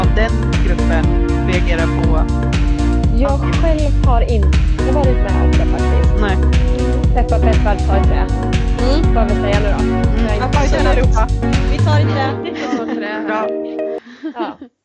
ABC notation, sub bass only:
X:1
M:4/4
L:1/8
Q:"Swing 16ths" 1/4=120
K:Dblyd
V:1 name="Sub bass" clef=bass
z C,, z B,,, z C,, z C,, | z C,, z B,,, z C,, z G,,, | z D,, z _C,, z D,, z D,, | z D,, z _C,, z D,, z D,, |
z A,,, z _G,,, z A,,, z A,,, | z A,,, z _G,,, z A,,, z A,, | z8 |]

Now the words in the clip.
av den gruppen reagerar på Jag Antgifter. själv har inte varit med om det faktiskt. Nej. Peppar peppar, ta i trä. Mm. Får jag väl säga nu då. Mm. Jag är inte- Hoppa ut allihopa. Vi tar i ja, trä. ja, trä här. Ja.